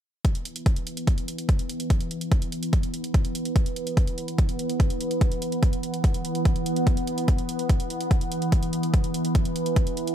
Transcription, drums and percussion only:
0.25 kick, closed hi-hat
0.35 closed hi-hat
0.45 closed hi-hat
0.56 closed hi-hat
0.66 kick, closed hi-hat
0.76 closed hi-hat
0.87 closed hi-hat
0.97 closed hi-hat
1.07 kick, closed hi-hat
1.18 closed hi-hat
1.28 closed hi-hat
1.38 closed hi-hat
1.49 kick, closed hi-hat
1.59 closed hi-hat
1.69 closed hi-hat
1.80 closed hi-hat
1.90 kick, closed hi-hat
2.01 closed hi-hat
2.11 closed hi-hat
2.21 closed hi-hat
2.32 kick, closed hi-hat
2.42 closed hi-hat
2.52 closed hi-hat
2.63 closed hi-hat
2.73 kick, closed hi-hat
2.83 closed hi-hat
2.94 closed hi-hat
3.04 closed hi-hat
3.14 kick, closed hi-hat
3.25 closed hi-hat
3.35 closed hi-hat
3.45 closed hi-hat
3.56 kick, closed hi-hat
3.66 closed hi-hat
3.76 closed hi-hat
3.87 closed hi-hat
3.97 kick, closed hi-hat
4.07 closed hi-hat
4.18 closed hi-hat
4.28 closed hi-hat
4.38 kick, closed hi-hat
4.49 closed hi-hat
4.59 closed hi-hat
4.70 closed hi-hat
4.80 kick, closed hi-hat
4.90 closed hi-hat
5.01 closed hi-hat
5.11 closed hi-hat
5.21 kick, closed hi-hat
5.32 closed hi-hat
5.42 closed hi-hat
5.52 closed hi-hat
5.63 kick, closed hi-hat
5.73 closed hi-hat
5.83 closed hi-hat
5.94 closed hi-hat
6.04 kick, closed hi-hat
6.14 closed hi-hat
6.25 closed hi-hat
6.35 closed hi-hat
6.45 kick, closed hi-hat
6.56 closed hi-hat
6.66 closed hi-hat
6.76 closed hi-hat
6.87 kick, closed hi-hat
6.97 closed hi-hat
7.07 closed hi-hat
7.18 closed hi-hat
7.28 kick, closed hi-hat
7.38 closed hi-hat
7.49 closed hi-hat
7.59 closed hi-hat
7.69 kick, closed hi-hat
7.80 closed hi-hat
7.90 closed hi-hat
8.01 closed hi-hat
8.11 kick, closed hi-hat
8.21 closed hi-hat
8.32 closed hi-hat
8.42 closed hi-hat
8.52 kick, closed hi-hat
8.63 closed hi-hat
8.73 closed hi-hat
8.83 closed hi-hat
8.94 kick, closed hi-hat
9.04 closed hi-hat
9.14 closed hi-hat
9.25 closed hi-hat
9.35 kick, closed hi-hat
9.45 closed hi-hat
9.56 closed hi-hat
9.66 closed hi-hat
9.76 kick, closed hi-hat
9.87 closed hi-hat
9.97 closed hi-hat
10.07 closed hi-hat

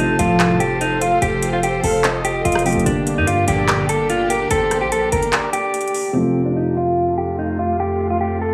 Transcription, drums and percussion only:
0.19 closed hi-hat
0.40 cross-stick, clap, closed hi-hat
0.60 closed hi-hat
0.81 closed hi-hat
1.01 closed hi-hat
1.22 closed hi-hat
1.42 closed hi-hat
1.63 closed hi-hat
1.84 open hi-hat
2.04 clap, closed hi-hat
2.25 closed hi-hat
2.45 closed hi-hat
2.52 cross-stick, closed hi-hat
2.59 closed hi-hat
2.66 closed hi-hat, open hi-hat
2.73 closed hi-hat
2.79 closed hi-hat
2.86 closed hi-hat
3.07 closed hi-hat
3.27 closed hi-hat
3.48 closed hi-hat
3.68 cross-stick, clap, closed hi-hat
3.89 closed hi-hat
4.10 closed hi-hat
4.30 closed hi-hat
4.51 closed hi-hat
4.71 cross-stick, closed hi-hat
4.92 closed hi-hat
5.12 closed hi-hat, open hi-hat
5.23 closed hi-hat
5.33 clap, closed hi-hat
5.53 closed hi-hat
5.74 closed hi-hat
5.81 closed hi-hat
5.88 closed hi-hat
5.94 open hi-hat

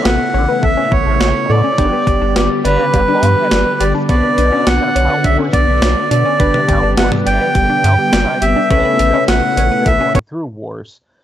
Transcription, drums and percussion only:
0.05 snare
0.63 kick
0.92 kick
1.21 snare
1.78 kick, closed hi-hat
2.07 kick, closed hi-hat
2.36 snare, closed hi-hat
2.65 closed hi-hat
2.94 kick, closed hi-hat
3.23 closed hi-hat
3.51 snare, closed hi-hat
3.81 closed hi-hat
4.09 kick, closed hi-hat
4.38 closed hi-hat
4.67 snare, closed hi-hat
4.96 closed hi-hat
5.24 kick, closed hi-hat
5.53 kick, closed hi-hat
5.82 snare, closed hi-hat
6.11 closed hi-hat
6.40 kick, closed hi-hat
6.54 mid tom
6.68 kick, closed hi-hat, mid tom
6.97 snare, closed hi-hat
7.12 mid tom
7.27 closed hi-hat
7.55 kick, closed hi-hat
7.84 closed hi-hat
8.13 snare, closed hi-hat
8.42 closed hi-hat
8.71 kick, closed hi-hat
8.99 closed hi-hat
9.28 snare, closed hi-hat
9.57 closed hi-hat
9.86 kick, closed hi-hat
10.15 kick, closed hi-hat

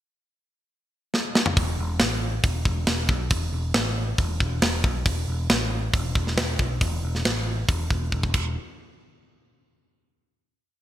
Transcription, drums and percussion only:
1.14 snare
1.35 snare
1.46 mid tom
1.57 kick, open hi-hat
1.99 snare, open hi-hat
2.43 kick, open hi-hat
2.65 kick
2.87 snare, open hi-hat
3.09 kick
3.30 kick, open hi-hat
3.74 snare, open hi-hat
4.18 kick, open hi-hat
4.40 kick
4.62 snare, open hi-hat
4.84 kick
5.06 kick, open hi-hat
5.50 snare, open hi-hat
5.94 kick, open hi-hat
6.15 kick
6.27 snare
6.37 snare, open hi-hat
6.59 kick
6.81 kick, open hi-hat
7.15 snare
7.25 snare, open hi-hat
7.68 kick, open hi-hat
7.90 kick
8.12 kick
8.23 kick
8.34 kick, crash

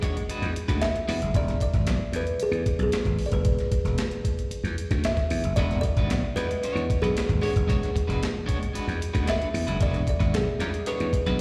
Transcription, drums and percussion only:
0.02 kick, closed hi-hat
0.17 closed hi-hat
0.29 closed hi-hat
0.43 snare, closed hi-hat
0.56 closed hi-hat
0.69 kick, snare, closed hi-hat
0.82 snare, closed hi-hat
0.96 closed hi-hat
1.09 open hi-hat
1.22 closed hi-hat
1.34 kick, closed hi-hat
1.48 snare, closed hi-hat
1.60 kick, closed hi-hat
1.74 kick, snare, closed hi-hat
1.87 snare, closed hi-hat
2.13 snare, closed hi-hat
2.27 closed hi-hat
2.40 closed hi-hat
2.53 closed hi-hat
2.66 kick, closed hi-hat
2.79 closed hi-hat
2.92 snare, closed hi-hat
3.05 kick, closed hi-hat
3.19 open hi-hat
3.32 kick, closed hi-hat
3.45 kick, closed hi-hat
3.59 snare, closed hi-hat
3.72 kick, closed hi-hat
3.85 snare, closed hi-hat
3.98 snare, closed hi-hat
4.11 closed hi-hat
4.25 kick, closed hi-hat
4.39 closed hi-hat
4.51 closed hi-hat
4.65 snare, closed hi-hat
4.78 closed hi-hat
4.91 kick, snare, closed hi-hat
5.04 snare, closed hi-hat
5.17 kick, snare, closed hi-hat
5.30 open hi-hat
5.44 closed hi-hat
5.57 kick, closed hi-hat
5.71 snare, closed hi-hat
5.83 kick, closed hi-hat
5.97 kick, snare, closed hi-hat
6.10 snare, closed hi-hat
6.37 snare, closed hi-hat
6.51 closed hi-hat
6.63 closed hi-hat
6.77 closed hi-hat
6.90 kick, closed hi-hat
7.04 closed hi-hat
7.17 snare, closed hi-hat
7.29 kick, closed hi-hat
7.43 open hi-hat
7.56 kick, closed hi-hat
7.70 kick, closed hi-hat
7.83 snare, closed hi-hat
7.96 kick, closed hi-hat
8.10 snare, closed hi-hat
8.23 snare, closed hi-hat
8.49 kick, closed hi-hat
8.63 closed hi-hat
8.75 closed hi-hat
8.89 snare, closed hi-hat
9.02 closed hi-hat
9.15 kick, snare, closed hi-hat
9.27 snare, closed hi-hat
9.42 closed hi-hat
9.55 open hi-hat
9.68 closed hi-hat
9.80 kick, closed hi-hat
9.94 snare, closed hi-hat
10.07 kick, closed hi-hat
10.20 kick, snare, closed hi-hat
10.34 snare, closed hi-hat
10.60 snare, closed hi-hat
10.74 closed hi-hat
10.86 closed hi-hat
11.00 closed hi-hat
11.13 kick, closed hi-hat
11.27 closed hi-hat

